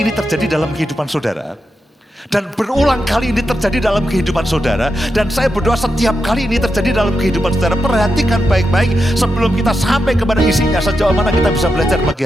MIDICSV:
0, 0, Header, 1, 13, 480
1, 0, Start_track
1, 0, Key_signature, -6, "minor"
1, 0, Tempo, 476190
1, 860, Time_signature, 4, 2, 24, 8
1, 12245, End_track
2, 0, Start_track
2, 0, Title_t, "Violin section"
2, 0, Program_c, 0, 48
2, 0, Note_on_c, 0, 80, 59
2, 862, Note_off_c, 0, 80, 0
2, 10463, Note_on_c, 0, 78, 73
2, 10685, Note_off_c, 0, 78, 0
2, 10700, Note_on_c, 0, 78, 50
2, 10781, Note_off_c, 0, 78, 0
2, 11183, Note_on_c, 0, 78, 51
2, 11263, Note_off_c, 0, 78, 0
2, 11419, Note_on_c, 0, 78, 68
2, 11642, Note_off_c, 0, 78, 0
2, 11899, Note_on_c, 0, 75, 58
2, 11979, Note_off_c, 0, 75, 0
2, 12145, Note_on_c, 0, 78, 48
2, 12225, Note_off_c, 0, 78, 0
2, 12245, End_track
3, 0, Start_track
3, 0, Title_t, "Felt piano"
3, 0, Program_c, 1, 0
3, 0, Control_c, 1, 64, 127
3, 0, Note_on_c, 1, 65, 38
3, 0, Note_on_c, 1, 70, 40
3, 0, Note_on_c, 1, 80, 48
3, 0, Note_on_c, 1, 82, 55
3, 122, Note_on_c, 1, 75, 33
3, 810, Note_off_c, 1, 75, 0
3, 814, Note_off_c, 1, 80, 0
3, 879, Control_c, 1, 64, 0
3, 887, Note_off_c, 1, 65, 0
3, 887, Note_off_c, 1, 82, 0
3, 888, Note_off_c, 1, 70, 0
3, 1024, Control_c, 1, 64, 127
3, 2800, Control_c, 1, 64, 0
3, 2992, Control_c, 1, 64, 127
3, 3488, Note_on_c, 1, 77, 30
3, 3492, Note_on_c, 1, 66, 28
3, 4457, Note_on_c, 1, 78, 31
3, 4894, Note_off_c, 1, 77, 0
3, 4895, Note_off_c, 1, 66, 0
3, 5661, Note_on_c, 1, 77, 35
3, 5858, Note_off_c, 1, 78, 0
3, 6619, Note_on_c, 1, 73, 55
3, 6641, Control_c, 1, 64, 0
3, 6773, Control_c, 1, 64, 127
3, 7060, Note_off_c, 1, 77, 0
3, 8019, Note_off_c, 1, 73, 0
3, 8052, Note_on_c, 1, 77, 39
3, 8061, Note_on_c, 1, 65, 33
3, 9455, Note_off_c, 1, 77, 0
3, 9460, Note_off_c, 1, 65, 0
3, 10480, Control_c, 1, 64, 0
3, 10671, Control_c, 1, 64, 127
3, 10686, Note_on_c, 1, 82, 48
3, 11895, Note_on_c, 1, 68, 38
3, 11899, Note_on_c, 1, 80, 40
3, 12092, Note_off_c, 1, 82, 0
3, 12245, Note_off_c, 1, 68, 0
3, 12245, Note_off_c, 1, 80, 0
3, 12245, End_track
4, 0, Start_track
4, 0, Title_t, "Violin section"
4, 0, Program_c, 2, 48
4, 0, Note_on_c, 2, 73, 62
4, 0, Note_on_c, 2, 77, 63
4, 122, Note_off_c, 2, 77, 0
4, 123, Note_off_c, 2, 73, 0
4, 371, Note_on_c, 2, 73, 42
4, 376, Note_off_c, 2, 73, 0
4, 376, Note_on_c, 2, 73, 40
4, 457, Note_off_c, 2, 73, 0
4, 615, Note_on_c, 2, 77, 41
4, 617, Note_on_c, 2, 73, 38
4, 695, Note_off_c, 2, 77, 0
4, 697, Note_off_c, 2, 73, 0
4, 2778, Note_on_c, 2, 82, 51
4, 2781, Note_on_c, 2, 70, 50
4, 6578, Note_off_c, 2, 82, 0
4, 6580, Note_off_c, 2, 70, 0
4, 6608, Note_on_c, 2, 82, 61
4, 6609, Note_on_c, 2, 70, 57
4, 10212, Note_off_c, 2, 82, 0
4, 10213, Note_off_c, 2, 70, 0
4, 10464, Note_on_c, 2, 75, 77
4, 11141, Note_off_c, 2, 75, 0
4, 11184, Note_on_c, 2, 78, 65
4, 11401, Note_off_c, 2, 78, 0
4, 11413, Note_on_c, 2, 78, 74
4, 12122, Note_off_c, 2, 78, 0
4, 12129, Note_on_c, 2, 82, 72
4, 12245, Note_off_c, 2, 82, 0
4, 12245, End_track
5, 0, Start_track
5, 0, Title_t, "Cello section"
5, 0, Program_c, 3, 48
5, 0, Note_on_c, 3, 68, 68
5, 370, Note_off_c, 3, 68, 0
5, 382, Note_on_c, 3, 65, 63
5, 861, Note_off_c, 3, 65, 0
5, 2776, Note_on_c, 3, 39, 57
5, 6578, Note_off_c, 3, 39, 0
5, 6621, Note_on_c, 3, 42, 68
5, 10258, Note_off_c, 3, 42, 0
5, 10457, Note_on_c, 3, 63, 83
5, 11138, Note_off_c, 3, 63, 0
5, 11176, Note_on_c, 3, 66, 78
5, 11406, Note_off_c, 3, 66, 0
5, 11418, Note_on_c, 3, 66, 84
5, 12124, Note_off_c, 3, 66, 0
5, 12140, Note_on_c, 3, 70, 84
5, 12245, Note_off_c, 3, 70, 0
5, 12245, End_track
6, 0, Start_track
6, 0, Title_t, "Viola section"
6, 0, Program_c, 4, 48
6, 374, Note_on_c, 4, 61, 40
6, 454, Note_off_c, 4, 61, 0
6, 617, Note_on_c, 4, 61, 42
6, 698, Note_off_c, 4, 61, 0
6, 2772, Note_on_c, 4, 58, 54
6, 2772, Note_on_c, 4, 66, 51
6, 6575, Note_off_c, 4, 66, 0
6, 6576, Note_off_c, 4, 58, 0
6, 6612, Note_on_c, 4, 58, 56
6, 6613, Note_on_c, 4, 66, 57
6, 10214, Note_off_c, 4, 58, 0
6, 10214, Note_off_c, 4, 66, 0
6, 10457, Note_on_c, 4, 70, 66
6, 10459, Note_on_c, 4, 63, 74
6, 10679, Note_off_c, 4, 63, 0
6, 10679, Note_off_c, 4, 70, 0
6, 10691, Note_on_c, 4, 70, 58
6, 10692, Note_on_c, 4, 63, 50
6, 10771, Note_off_c, 4, 70, 0
6, 10772, Note_off_c, 4, 63, 0
6, 11176, Note_on_c, 4, 70, 53
6, 11179, Note_on_c, 4, 63, 56
6, 11257, Note_off_c, 4, 70, 0
6, 11260, Note_off_c, 4, 63, 0
6, 11416, Note_on_c, 4, 70, 86
6, 11418, Note_on_c, 4, 63, 83
6, 11641, Note_off_c, 4, 70, 0
6, 11642, Note_off_c, 4, 63, 0
6, 11894, Note_on_c, 4, 66, 47
6, 11895, Note_on_c, 4, 63, 52
6, 11974, Note_off_c, 4, 66, 0
6, 11976, Note_off_c, 4, 63, 0
6, 12140, Note_on_c, 4, 63, 61
6, 12143, Note_on_c, 4, 70, 64
6, 12221, Note_off_c, 4, 63, 0
6, 12224, Note_off_c, 4, 70, 0
6, 12245, End_track
7, 0, Start_track
7, 0, Title_t, "French horn section"
7, 0, Program_c, 5, 60
7, 10449, Note_on_c, 5, 58, 69
7, 10451, Note_on_c, 5, 66, 78
7, 12245, Note_off_c, 5, 58, 0
7, 12245, Note_off_c, 5, 66, 0
7, 12245, End_track
8, 0, Start_track
8, 0, Title_t, "Synth arpeggio sound"
8, 0, Program_c, 6, 84
8, 374, Note_on_c, 6, 53, 52
8, 520, Note_off_c, 6, 53, 0
8, 622, Note_on_c, 6, 53, 51
8, 766, Note_off_c, 6, 53, 0
8, 2785, Note_on_c, 6, 51, 63
8, 2927, Note_off_c, 6, 51, 0
8, 3024, Note_on_c, 6, 54, 48
8, 3167, Note_off_c, 6, 54, 0
8, 3263, Note_on_c, 6, 54, 49
8, 3406, Note_off_c, 6, 54, 0
8, 3503, Note_on_c, 6, 58, 55
8, 3646, Note_off_c, 6, 58, 0
8, 3745, Note_on_c, 6, 51, 68
8, 3888, Note_off_c, 6, 51, 0
8, 3990, Note_on_c, 6, 58, 50
8, 4131, Note_off_c, 6, 58, 0
8, 4220, Note_on_c, 6, 63, 52
8, 4364, Note_off_c, 6, 63, 0
8, 4462, Note_on_c, 6, 54, 48
8, 4605, Note_off_c, 6, 54, 0
8, 4701, Note_on_c, 6, 51, 70
8, 4845, Note_off_c, 6, 51, 0
8, 4942, Note_on_c, 6, 54, 50
8, 5085, Note_off_c, 6, 54, 0
8, 5183, Note_on_c, 6, 54, 52
8, 5326, Note_off_c, 6, 54, 0
8, 5420, Note_on_c, 6, 58, 55
8, 5564, Note_off_c, 6, 58, 0
8, 5658, Note_on_c, 6, 51, 73
8, 5802, Note_off_c, 6, 51, 0
8, 5901, Note_on_c, 6, 58, 53
8, 6044, Note_off_c, 6, 58, 0
8, 6138, Note_on_c, 6, 63, 53
8, 6282, Note_off_c, 6, 63, 0
8, 6378, Note_on_c, 6, 54, 51
8, 6522, Note_off_c, 6, 54, 0
8, 6618, Note_on_c, 6, 54, 75
8, 6763, Note_off_c, 6, 54, 0
8, 6857, Note_on_c, 6, 58, 53
8, 7002, Note_off_c, 6, 58, 0
8, 7098, Note_on_c, 6, 58, 58
8, 7243, Note_off_c, 6, 58, 0
8, 7335, Note_on_c, 6, 61, 58
8, 7480, Note_off_c, 6, 61, 0
8, 7575, Note_on_c, 6, 54, 74
8, 7721, Note_off_c, 6, 54, 0
8, 7817, Note_on_c, 6, 61, 56
8, 7962, Note_off_c, 6, 61, 0
8, 8056, Note_on_c, 6, 66, 53
8, 8201, Note_off_c, 6, 66, 0
8, 8296, Note_on_c, 6, 58, 47
8, 8441, Note_off_c, 6, 58, 0
8, 8540, Note_on_c, 6, 54, 69
8, 8684, Note_off_c, 6, 54, 0
8, 8784, Note_on_c, 6, 58, 52
8, 8926, Note_off_c, 6, 58, 0
8, 9023, Note_on_c, 6, 58, 51
8, 9166, Note_off_c, 6, 58, 0
8, 9262, Note_on_c, 6, 61, 59
8, 9405, Note_off_c, 6, 61, 0
8, 9508, Note_on_c, 6, 54, 71
8, 9649, Note_off_c, 6, 54, 0
8, 9746, Note_on_c, 6, 61, 60
8, 9888, Note_off_c, 6, 61, 0
8, 9983, Note_on_c, 6, 66, 51
8, 10126, Note_off_c, 6, 66, 0
8, 10222, Note_on_c, 6, 58, 53
8, 10365, Note_off_c, 6, 58, 0
8, 10458, Note_on_c, 6, 51, 93
8, 10602, Note_off_c, 6, 51, 0
8, 10697, Note_on_c, 6, 63, 69
8, 10841, Note_off_c, 6, 63, 0
8, 11176, Note_on_c, 6, 54, 74
8, 11321, Note_off_c, 6, 54, 0
8, 11420, Note_on_c, 6, 51, 92
8, 11564, Note_off_c, 6, 51, 0
8, 11901, Note_on_c, 6, 54, 66
8, 12045, Note_off_c, 6, 54, 0
8, 12142, Note_on_c, 6, 54, 68
8, 12245, Note_off_c, 6, 54, 0
8, 12245, End_track
9, 0, Start_track
9, 0, Title_t, "Analog synth bass"
9, 0, Program_c, 7, 38
9, 135, Note_on_c, 7, 37, 54
9, 280, Note_off_c, 7, 37, 0
9, 375, Note_on_c, 7, 37, 53
9, 521, Note_off_c, 7, 37, 0
9, 616, Note_on_c, 7, 37, 51
9, 761, Note_off_c, 7, 37, 0
9, 2778, Note_on_c, 7, 39, 86
9, 2922, Note_off_c, 7, 39, 0
9, 3026, Note_on_c, 7, 39, 50
9, 3168, Note_off_c, 7, 39, 0
9, 3269, Note_on_c, 7, 39, 44
9, 3410, Note_off_c, 7, 39, 0
9, 3500, Note_on_c, 7, 51, 49
9, 3644, Note_off_c, 7, 51, 0
9, 3736, Note_on_c, 7, 39, 62
9, 3881, Note_off_c, 7, 39, 0
9, 3974, Note_on_c, 7, 51, 52
9, 4119, Note_off_c, 7, 51, 0
9, 4214, Note_on_c, 7, 39, 54
9, 4360, Note_off_c, 7, 39, 0
9, 4452, Note_on_c, 7, 39, 52
9, 4598, Note_off_c, 7, 39, 0
9, 4692, Note_on_c, 7, 39, 67
9, 4839, Note_off_c, 7, 39, 0
9, 4933, Note_on_c, 7, 39, 55
9, 5079, Note_off_c, 7, 39, 0
9, 5178, Note_on_c, 7, 39, 50
9, 5322, Note_off_c, 7, 39, 0
9, 5417, Note_on_c, 7, 51, 51
9, 5562, Note_off_c, 7, 51, 0
9, 5650, Note_on_c, 7, 39, 71
9, 5797, Note_off_c, 7, 39, 0
9, 5897, Note_on_c, 7, 51, 52
9, 6041, Note_off_c, 7, 51, 0
9, 6139, Note_on_c, 7, 39, 53
9, 6283, Note_off_c, 7, 39, 0
9, 6378, Note_on_c, 7, 39, 53
9, 6523, Note_off_c, 7, 39, 0
9, 6617, Note_on_c, 7, 42, 76
9, 6762, Note_off_c, 7, 42, 0
9, 6861, Note_on_c, 7, 42, 60
9, 7005, Note_off_c, 7, 42, 0
9, 7102, Note_on_c, 7, 42, 53
9, 7245, Note_off_c, 7, 42, 0
9, 7338, Note_on_c, 7, 54, 56
9, 7482, Note_off_c, 7, 54, 0
9, 7576, Note_on_c, 7, 42, 71
9, 7721, Note_off_c, 7, 42, 0
9, 7810, Note_on_c, 7, 54, 52
9, 7957, Note_off_c, 7, 54, 0
9, 8055, Note_on_c, 7, 42, 53
9, 8200, Note_off_c, 7, 42, 0
9, 8289, Note_on_c, 7, 42, 56
9, 8436, Note_off_c, 7, 42, 0
9, 8535, Note_on_c, 7, 42, 71
9, 8680, Note_off_c, 7, 42, 0
9, 8767, Note_on_c, 7, 42, 51
9, 8915, Note_off_c, 7, 42, 0
9, 9010, Note_on_c, 7, 42, 50
9, 9157, Note_off_c, 7, 42, 0
9, 9256, Note_on_c, 7, 54, 53
9, 9401, Note_off_c, 7, 54, 0
9, 9502, Note_on_c, 7, 42, 67
9, 9645, Note_off_c, 7, 42, 0
9, 9743, Note_on_c, 7, 54, 52
9, 9886, Note_off_c, 7, 54, 0
9, 9976, Note_on_c, 7, 42, 58
9, 10121, Note_off_c, 7, 42, 0
9, 10222, Note_on_c, 7, 42, 52
9, 10365, Note_off_c, 7, 42, 0
9, 10463, Note_on_c, 7, 39, 100
9, 10606, Note_off_c, 7, 39, 0
9, 10706, Note_on_c, 7, 39, 72
9, 10848, Note_off_c, 7, 39, 0
9, 10942, Note_on_c, 7, 39, 66
9, 11086, Note_off_c, 7, 39, 0
9, 11184, Note_on_c, 7, 39, 71
9, 11327, Note_off_c, 7, 39, 0
9, 11417, Note_on_c, 7, 39, 97
9, 11562, Note_off_c, 7, 39, 0
9, 11659, Note_on_c, 7, 39, 66
9, 11803, Note_off_c, 7, 39, 0
9, 11894, Note_on_c, 7, 39, 69
9, 12040, Note_off_c, 7, 39, 0
9, 12135, Note_on_c, 7, 39, 69
9, 12245, Note_off_c, 7, 39, 0
9, 12245, End_track
10, 0, Start_track
10, 0, Title_t, "Double bass section"
10, 0, Program_c, 8, 48
10, 2774, Note_on_c, 8, 39, 56
10, 6577, Note_off_c, 8, 39, 0
10, 6615, Note_on_c, 8, 30, 59
10, 10256, Note_off_c, 8, 30, 0
10, 10460, Note_on_c, 8, 39, 76
10, 10541, Note_off_c, 8, 39, 0
10, 10700, Note_on_c, 8, 39, 56
10, 10780, Note_off_c, 8, 39, 0
10, 11175, Note_on_c, 8, 39, 50
10, 11256, Note_off_c, 8, 39, 0
10, 11417, Note_on_c, 8, 39, 75
10, 11498, Note_off_c, 8, 39, 0
10, 11898, Note_on_c, 8, 39, 47
10, 11979, Note_off_c, 8, 39, 0
10, 12140, Note_on_c, 8, 39, 53
10, 12221, Note_off_c, 8, 39, 0
10, 12245, End_track
11, 0, Start_track
11, 0, Title_t, "Tuba"
11, 0, Program_c, 10, 58
11, 10464, Note_on_c, 10, 39, 76
11, 10559, Note_off_c, 10, 39, 0
11, 10701, Note_on_c, 10, 39, 59
11, 10796, Note_off_c, 10, 39, 0
11, 11184, Note_on_c, 10, 39, 48
11, 11279, Note_off_c, 10, 39, 0
11, 11422, Note_on_c, 10, 39, 75
11, 11517, Note_off_c, 10, 39, 0
11, 11905, Note_on_c, 10, 39, 52
11, 12000, Note_off_c, 10, 39, 0
11, 12148, Note_on_c, 10, 39, 58
11, 12242, Note_off_c, 10, 39, 0
11, 12245, End_track
12, 0, Start_track
12, 0, Title_t, "Sub bass"
12, 0, Program_c, 11, 38
12, 2774, Note_on_c, 11, 27, 54
12, 6615, Note_on_c, 11, 30, 58
12, 6631, Note_off_c, 11, 27, 0
12, 10452, Note_off_c, 11, 30, 0
12, 10458, Note_on_c, 11, 27, 77
12, 12245, Note_off_c, 11, 27, 0
12, 12245, End_track
13, 0, Start_track
13, 0, Title_t, "Taiko and cinematic ensemble drums"
13, 2781, Note_on_c, 9, 41, 43
13, 2881, Note_off_c, 9, 41, 0
13, 6616, Note_on_c, 9, 41, 59
13, 6717, Note_off_c, 9, 41, 0
13, 7336, Note_on_c, 9, 41, 34
13, 7437, Note_off_c, 9, 41, 0
13, 8535, Note_on_c, 9, 41, 79
13, 8636, Note_off_c, 9, 41, 0
13, 9735, Note_on_c, 9, 48, 75
13, 9836, Note_off_c, 9, 48, 0
13, 9978, Note_on_c, 9, 48, 68
13, 10078, Note_off_c, 9, 48, 0
13, 10219, Note_on_c, 9, 43, 79
13, 10320, Note_off_c, 9, 43, 0
13, 10458, Note_on_c, 9, 41, 97
13, 10559, Note_off_c, 9, 41, 0
13, 10702, Note_on_c, 9, 47, 53
13, 10803, Note_off_c, 9, 47, 0
13, 10942, Note_on_c, 9, 47, 61
13, 11043, Note_off_c, 9, 47, 0
13, 11420, Note_on_c, 9, 41, 83
13, 11521, Note_off_c, 9, 41, 0
13, 11899, Note_on_c, 9, 47, 59
13, 12000, Note_off_c, 9, 47, 0
13, 12140, Note_on_c, 9, 47, 51
13, 12240, Note_off_c, 9, 47, 0
13, 12245, End_track
0, 0, End_of_file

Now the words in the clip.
ini terjadi dalam kehidupan saudara, dan berulang kali ini terjadi dalam kehidupan saudara. Dan saya berdoa setiap kali ini terjadi dalam kehidupan saudara. Perhatikan baik-baik sebelum kita sampai kepada isinya. Sejauh mana kita bisa belajar pagi